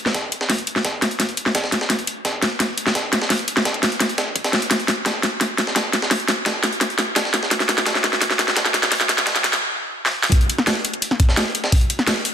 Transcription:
0.06 snare soft
0.14 kick medium
0.14 snare loud
0.14 closed hi-hat medium
0.32 closed hi-hat medium
0.41 snare medium
0.50 kick medium
0.50 snare medium
0.50 closed hi-hat medium
0.50 open hi-hat medium
0.58 closed hi-hat soft
0.67 closed hi-hat medium
0.76 snare soft
0.85 kick medium
0.85 snare loud
0.85 closed hi-hat medium
1.02 snare medium
1.02 closed hi-hat medium
1.11 closed hi-hat soft
1.20 kick medium
1.20 snare medium
1.20 closed hi-hat medium
1.29 closed hi-hat soft
1.37 closed hi-hat medium
1.46 snare soft
1.55 kick medium
1.55 snare loud
1.55 closed hi-hat medium
1.64 snare soft
1.72 snare medium
1.72 closed hi-hat medium
1.81 snare soft
1.90 kick medium
1.90 snare medium
1.90 closed hi-hat medium
1.99 closed hi-hat soft
2.07 closed hi-hat medium
2.25 kick medium
2.25 snare loud
2.25 closed hi-hat medium
2.42 snare medium
2.42 closed hi-hat medium
2.60 kick medium
2.60 snare medium
2.60 closed hi-hat medium
2.77 closed hi-hat medium
2.86 snare soft
2.86 snare medium
2.95 kick medium
2.95 snare loud
2.95 closed hi-hat medium
3.13 snare medium
3.13 closed hi-hat medium
3.22 snare medium
3.30 kick loud
3.30 snare medium
3.30 closed hi-hat medium
3.30 open hi-hat medium
3.39 closed hi-hat soft
3.48 closed hi-hat medium
3.57 snare medium
3.57 closed hi-hat soft
3.65 kick medium
3.65 snare loud
3.65 closed hi-hat medium
3.74 closed hi-hat soft
3.83 snare medium
3.83 closed hi-hat medium
3.92 closed hi-hat soft
4.00 kick loud
4.00 snare medium
4.00 closed hi-hat medium
4.09 closed hi-hat soft
4.18 snare loud
4.18 closed hi-hat medium
4.36 kick medium
4.36 closed hi-hat medium
4.44 snare loud
4.44 closed hi-hat medium
4.53 snare medium
4.53 snare soft
4.53 closed hi-hat medium
4.62 closed hi-hat soft
4.62 closed hi-hat medium
4.71 kick loud
4.71 snare medium
4.71 closed hi-hat medium
4.80 closed hi-hat soft
4.88 snare medium
4.88 closed hi-hat medium
5.06 kick medium
5.06 snare loud
5.06 snare medium
5.06 closed hi-hat medium
5.23 snare medium
5.23 closed hi-hat medium
5.41 kick loud
5.41 snare medium
5.41 closed hi-hat medium
5.58 snare medium
5.58 closed hi-hat medium
5.67 snare soft
5.76 kick medium
5.76 snare loud
5.76 snare medium
5.76 closed hi-hat medium
5.93 snare medium
5.93 closed hi-hat medium
6.02 snare medium
6.11 kick medium
6.11 snare medium
6.11 closed hi-hat medium
6.11 open hi-hat medium
6.20 closed hi-hat soft
6.28 snare medium
6.28 closed hi-hat medium
6.46 kick medium
6.46 snare loud
6.46 snare medium
6.46 closed hi-hat medium
6.64 snare medium
6.64 closed hi-hat medium
6.73 closed hi-hat soft
6.81 kick loud
6.81 snare medium
6.81 closed hi-hat medium
6.90 closed hi-hat soft
6.99 snare medium
6.99 closed hi-hat medium
7.16 kick medium
7.16 snare medium
7.16 snare loud
7.16 closed hi-hat medium
7.25 snare soft
7.34 snare medium
7.34 closed hi-hat medium
7.43 snare soft
7.51 kick medium
7.51 snare medium
7.51 closed hi-hat medium
7.60 snare medium
7.60 closed hi-hat soft
7.69 snare medium
7.69 closed hi-hat medium
7.78 snare medium
7.86 kick medium
7.86 snare loud
7.86 snare medium
7.86 closed hi-hat medium
7.86 closed hi-hat loud
7.95 snare medium
8.04 snare medium
8.04 closed hi-hat medium
8.13 snare medium
8.22 kick loud
8.22 snare medium
8.22 closed hi-hat loud
8.22 closed hi-hat medium
8.31 snare medium
8.39 snare loud
8.39 closed hi-hat medium
8.48 snare soft
8.48 snare medium
8.56 kick loud
8.56 snare loud
8.56 closed hi-hat medium
8.66 snare medium
8.74 snare loud
8.74 closed hi-hat medium
8.83 snare medium
8.92 kick loud
8.92 snare loud
8.92 closed hi-hat loud
8.92 open hi-hat medium
9.01 snare medium
9.01 closed hi-hat soft
9.09 snare loud
9.09 closed hi-hat medium
9.18 snare medium
9.18 closed hi-hat soft
9.27 kick loud
9.27 snare loud
9.27 closed hi-hat medium
9.27 closed hi-hat loud
9.36 snare medium
9.36 closed hi-hat soft
9.44 snare loud
9.44 closed hi-hat medium
9.53 snare medium
9.53 closed hi-hat soft
10.06 snare medium
10.23 snare loud
10.32 kick loud
10.32 closed hi-hat medium
10.32 closed hi-hat loud
10.41 closed hi-hat soft
10.49 closed hi-hat medium
10.58 snare medium
10.67 snare loud
10.67 closed hi-hat loud
10.67 closed hi-hat medium
10.85 closed hi-hat medium
10.94 closed hi-hat soft
11.02 closed hi-hat medium
11.11 snare soft
11.20 kick loud
11.20 closed hi-hat medium
11.29 snare soft
11.37 snare loud
11.37 closed hi-hat medium
11.55 closed hi-hat medium
11.64 snare medium
11.72 kick loud
11.72 closed hi-hat medium
11.72 open hi-hat medium
11.81 closed hi-hat soft
11.90 closed hi-hat medium
11.99 snare soft
12.07 snare loud
12.07 closed hi-hat loud
12.07 closed hi-hat medium
12.25 closed hi-hat medium
12.25 open hi-hat medium

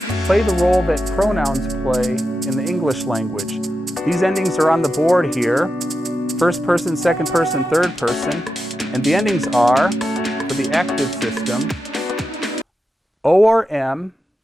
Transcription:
0.01 shaker medium
0.09 3.92 A3 medium
0.09 3.94 A3 medium
0.09 3.92 C#4 medium
0.09 3.94 C#4 medium
0.09 7.79 F#4 medium
0.09 3.94 F#4 medium
0.09 3.92 C#5 medium
0.09 crash medium
0.09 sub drop medium
0.09 shaker medium
0.25 shaker soft
0.49 shaker medium
0.58 shaker medium
0.73 shaker soft
0.97 shaker medium
1.07 shaker soft
1.22 shaker soft
1.46 shaker medium
1.55 shaker soft
1.70 shaker soft
1.94 shaker medium
2.03 shaker soft
2.18 shaker soft
2.42 shaker medium
2.52 shaker soft
2.67 shaker soft
2.91 shaker medium
3.00 shaker soft
3.15 shaker soft
3.39 shaker medium
3.49 shaker soft
3.63 shaker soft
3.88 shaker medium
3.96 7.81 B3 medium
3.96 7.79 B3 medium
3.96 7.81 D4 medium
3.96 7.79 D4 medium
3.96 7.81 F#4 medium
3.96 7.79 D5 medium
3.96 shaker soft
4.12 shaker soft
4.36 shaker medium
4.45 shaker soft
4.60 shaker soft
4.84 shaker medium
4.94 shaker soft
5.09 shaker soft
5.33 shaker medium
5.42 shaker soft
5.57 shaker soft
5.81 shaker medium
5.91 shaker medium
6.05 shaker soft
6.30 shaker medium
6.39 shaker medium
6.54 shaker soft
6.78 shaker medium
6.87 swell medium
6.87 shaker soft
7.02 shaker soft
7.26 shaker medium
7.36 shaker medium
7.51 shaker soft
7.75 shaker medium
7.83 11.67 A3 medium
7.83 11.67 C#4 medium
7.83 11.67 F#4 medium
7.83 11.67 C#5 medium
7.83 snare soft
7.83 closed hi-hat medium
7.83 riser medium
7.98 closed hi-hat medium
8.08 8.20 A3 medium
8.08 8.20 C#4 medium
8.08 8.20 F#4 medium
8.08 open hi-hat loud
8.22 8.32 A3 medium
8.22 8.32 C#4 medium
8.22 8.32 F#4 medium
8.22 closed hi-hat soft
8.32 snare soft
8.32 closed hi-hat medium
8.47 cross-stick medium
8.47 closed hi-hat soft
8.56 open hi-hat loud
8.71 closed hi-hat medium
8.80 snare soft
8.80 closed hi-hat medium
8.95 closed hi-hat soft
9.04 open hi-hat loud
9.19 closed hi-hat soft
9.28 snare medium
9.28 closed hi-hat medium
9.43 cross-stick medium
9.43 closed hi-hat soft
9.53 open hi-hat loud
9.68 closed hi-hat soft
9.77 snare medium
9.77 closed hi-hat medium
9.92 closed hi-hat soft
10.01 10.14 A3 medium
10.01 10.14 C#4 medium
10.01 10.14 A4 medium
10.01 cross-stick medium
10.01 open hi-hat loud
10.16 10.34 A3 medium
10.16 10.34 C#4 medium
10.16 10.34 F#4 medium
10.16 closed hi-hat soft
10.25 snare medium
10.25 closed hi-hat medium
10.40 cross-stick medium
10.40 closed hi-hat soft
10.49 open hi-hat loud
10.64 closed hi-hat medium
10.74 snare medium
10.74 closed hi-hat medium
10.89 10.98 A3 medium
10.89 10.98 C#4 medium
10.89 10.98 F#4 medium
10.89 closed hi-hat soft
10.98 open hi-hat loud
11.13 closed hi-hat soft
11.22 snare medium
11.22 closed hi-hat medium
11.37 cross-stick medium
11.37 closed hi-hat soft
11.46 open hi-hat loud
11.61 closed hi-hat soft
11.70 12.62 B3 medium
11.70 12.62 D4 medium
11.70 12.62 F#4 medium
11.70 12.62 D5 medium
11.70 kick loud
11.70 snare medium
11.70 closed hi-hat medium
11.85 closed hi-hat soft
11.95 12.07 B3 medium
11.95 12.07 D4 medium
11.95 12.07 F#4 medium
11.95 snare medium
11.95 open hi-hat loud
12.09 12.19 B3 medium
12.09 12.19 D4 medium
12.09 12.19 F#4 medium
12.09 closed hi-hat soft
12.19 kick loud
12.19 snare medium
12.19 closed hi-hat medium
12.34 closed hi-hat soft
12.43 snare medium
12.43 open hi-hat loud
12.58 closed hi-hat soft

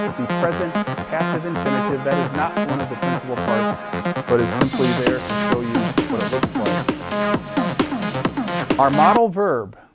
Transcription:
0.07 0.11 F1 loud
0.29 0.43 F3 medium
0.41 0.45 G#2 loud
0.52 0.62 F2 medium
0.75 0.81 G#3 loud
0.87 0.93 C3 loud
0.98 1.02 F2 loud
1.20 1.34 F3 loud
1.32 1.36 G#2 loud
1.55 1.64 F2 medium
1.66 1.90 G#3 loud
1.88 1.92 F1 loud
2.11 2.25 F3 medium
2.23 2.27 G#2 loud
2.34 2.44 F2 medium
2.57 2.63 G#3 loud
2.69 2.75 C3 loud
2.79 2.83 F2 loud
3.02 3.16 F3 loud
3.14 3.18 G#2 loud
3.37 3.46 F2 medium
3.48 3.72 G#3 loud
3.70 3.74 F1 loud
3.93 4.00 F2 medium
4.05 4.11 F3 medium
4.16 4.20 C3 loud
4.28 4.34 F2 medium
4.39 4.52 F2 medium
4.50 4.59 C3 loud
4.61 4.65 F2 loud
4.61 kick loud
4.61 closed hi-hat medium
4.61 crash loud
4.61 ride medium
4.61 tambourine soft
4.73 mid tom medium
4.73 tambourine soft
4.84 4.96 F1 loud
4.84 4.97 F3 loud
4.84 open hi-hat loud
4.84 ride medium
4.96 5.07 F1 medium
4.96 5.00 G#2 loud
4.96 closed hi-hat medium
4.96 tambourine medium
5.07 kick loud
5.07 snare loud
5.07 closed hi-hat medium
5.07 tambourine medium
5.19 5.29 F1 medium
5.19 5.28 F2 medium
5.19 tambourine soft
5.29 5.41 F1 loud
5.29 5.54 G#3 loud
5.29 open hi-hat loud
5.29 ride medium
5.41 5.52 F1 medium
5.41 closed hi-hat medium
5.41 tambourine medium
5.52 5.56 F1 loud
5.52 kick loud
5.52 closed hi-hat medium
5.52 ride medium
5.52 tambourine medium
5.64 tambourine soft
5.75 5.86 F1 loud
5.75 5.88 F3 medium
5.75 mid tom medium
5.75 open hi-hat loud
5.75 ride medium
5.87 5.97 F1 medium
5.87 5.90 G#2 loud
5.87 closed hi-hat medium
5.87 tambourine medium
5.98 6.08 F2 medium
5.98 kick loud
5.98 snare loud
5.98 closed hi-hat medium
5.98 ride medium
5.98 tambourine soft
6.09 6.20 F1 medium
6.09 mid tom medium
6.09 tambourine soft
6.20 6.32 F1 medium
6.20 6.27 G#3 loud
6.20 open hi-hat loud
6.20 ride medium
6.32 6.43 F1 medium
6.32 6.38 C3 loud
6.32 closed hi-hat medium
6.32 tambourine medium
6.43 6.47 F2 loud
6.43 kick loud
6.43 closed hi-hat medium
6.43 ride medium
6.43 tambourine medium
6.55 mid tom medium
6.55 tambourine soft
6.66 6.77 F1 loud
6.66 6.79 F3 loud
6.66 snare soft
6.66 open hi-hat loud
6.66 ride medium
6.78 6.88 F1 medium
6.78 6.81 G#2 loud
6.78 closed hi-hat medium
6.78 tambourine medium
6.89 kick loud
6.89 snare loud
6.89 closed hi-hat medium
6.89 ride medium
7.00 7.10 F1 medium
7.00 7.09 F2 medium
7.00 tambourine soft
7.11 7.23 F1 loud
7.11 7.36 G#3 loud
7.11 open hi-hat loud
7.11 ride medium
7.23 7.34 F1 medium
7.23 closed hi-hat medium
7.23 tambourine medium
7.34 7.38 F1 loud
7.34 kick loud
7.34 closed hi-hat medium
7.34 ride medium
7.34 tambourine soft
7.46 tambourine soft
7.57 7.68 F1 loud
7.57 7.70 F3 medium
7.57 mid tom medium
7.57 open hi-hat loud
7.57 ride medium
7.69 7.79 F1 medium
7.69 7.72 G#2 loud
7.69 closed hi-hat medium
7.69 tambourine medium
7.79 7.89 F2 medium
7.79 kick loud
7.79 snare loud
7.79 closed hi-hat medium
7.79 ride medium
7.79 tambourine medium
7.91 8.02 F1 medium
7.91 mid tom medium
7.91 tambourine soft
8.02 8.14 F1 loud
8.02 8.09 G#3 loud
8.02 open hi-hat loud
8.02 ride medium
8.14 8.25 F1 medium
8.14 8.20 C3 loud
8.14 closed hi-hat medium
8.14 tambourine medium
8.25 8.29 F2 medium
8.25 kick loud
8.25 closed hi-hat medium
8.25 ride medium
8.25 tambourine medium
8.37 mid tom medium
8.37 tambourine soft
8.48 8.59 F1 loud
8.48 8.61 F3 loud
8.48 open hi-hat loud
8.48 ride medium
8.60 8.70 F1 medium
8.60 8.63 G#2 loud
8.60 closed hi-hat medium
8.60 tambourine medium
8.70 kick loud
8.70 snare loud
8.70 closed hi-hat medium
8.70 ride medium
8.70 tambourine medium
8.82 8.93 F1 medium
8.82 8.91 F2 medium
8.82 tambourine soft
8.93 9.05 F1 loud
8.93 9.17 G#3 loud
8.93 open hi-hat loud
8.93 ride medium
9.05 9.16 F1 medium
9.05 closed hi-hat medium
9.05 tambourine medium

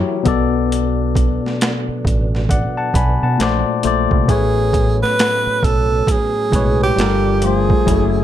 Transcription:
0.00 0.21 E3 medium
0.00 0.21 F#3 medium
0.00 0.21 E4 medium
0.00 0.22 E4 medium
0.00 0.22 G4 medium
0.00 0.23 G4 medium
0.00 0.22 A#4 medium
0.00 0.23 C#5 loud
0.23 1.37 B1 loud
0.23 1.96 B2 medium
0.23 6.94 F#3 medium
0.23 1.97 B3 medium
0.23 3.36 B3 medium
0.23 4.25 D4 medium
0.23 1.98 A4 medium
0.23 kick loud
0.23 closed hi-hat medium
0.28 1.98 D5 medium
0.72 closed hi-hat medium
1.15 kick medium
1.15 closed hi-hat medium
1.46 snare soft
1.61 finger snap medium
1.61 snare loud
1.61 closed hi-hat medium
1.89 muted fingered electric bass stroke soft
2.05 2.65 A1 medium
2.05 kick medium
2.05 closed hi-hat medium
2.35 snare soft
2.49 2.76 D5 medium
2.49 2.76 F#5 medium
2.49 kick medium
2.49 closed hi-hat medium
2.77 2.94 F#5 medium
2.77 2.94 A5 medium
2.94 3.17 B1 medium
2.94 3.22 G#5 medium
2.94 3.21 B5 medium
2.94 kick loud
2.94 closed hi-hat medium
3.23 3.37 B2 medium
3.23 3.65 F#5 soft
3.23 3.65 A5 medium
3.37 3.62 A#1 loud
3.37 3.81 A#2 medium
3.37 4.28 A#2 medium
3.37 3.82 A3 medium
3.37 3.83 C5 medium
3.37 snare medium
3.37 closed hi-hat medium
3.42 3.84 D5 loud
3.42 finger snap medium
3.82 4.07 A#1 medium
3.82 4.26 A#2 medium
3.82 4.27 A3 medium
3.82 4.28 C5 medium
3.82 closed hi-hat medium
3.87 4.28 D5 medium
4.11 4.29 C2 medium
4.11 kick medium
4.27 5.03 A1 medium
4.27 5.99 A2 medium
4.27 6.00 A3 medium
4.27 6.94 B3 medium
4.27 6.95 C#4 medium
4.27 4.98 G#4 loud
4.27 6.01 B4 medium
4.27 kick medium
4.27 closed hi-hat medium
4.32 6.02 C#5 medium
4.73 kick medium
4.73 closed hi-hat medium
5.03 5.66 B4 loud
5.03 snare soft
5.19 finger snap medium
5.19 snare loud
5.19 closed hi-hat medium
5.47 muted fingered electric bass stroke soft
5.63 6.00 B1 medium
5.63 6.13 A4 loud
5.63 kick medium
5.63 closed hi-hat medium
6.07 kick medium
6.07 closed hi-hat medium
6.11 6.82 G#4 loud
6.51 6.90 B1 medium
6.51 6.97 A2 medium
6.51 6.98 G#3 medium
6.51 6.98 B4 medium
6.51 kick loud
6.51 closed hi-hat medium
6.56 6.99 C#5 medium
6.83 7.47 G4 loud
6.96 7.71 G1 medium
6.96 7.85 F3 medium
6.96 7.40 G3 medium
6.96 7.85 F4 medium
6.96 7.40 F4 medium
6.96 7.41 A4 medium
6.96 7.86 D5 medium
6.96 snare medium
6.96 closed hi-hat medium
7.01 7.42 A#4 medium
7.01 finger snap medium
7.42 7.85 F3 medium
7.42 7.87 A3 medium
7.42 7.86 F4 medium
7.42 8.23 G#4 loud
7.42 closed hi-hat medium
7.47 7.87 C5 medium
7.70 kick loud
7.85 8.23 F#1 loud
7.85 8.23 F#3 medium
7.85 8.23 E4 medium
7.85 8.23 F#4 medium
7.85 8.23 G#5 medium
7.85 kick loud
7.85 closed hi-hat medium
7.89 8.23 A3 medium
7.89 8.23 G#4 medium

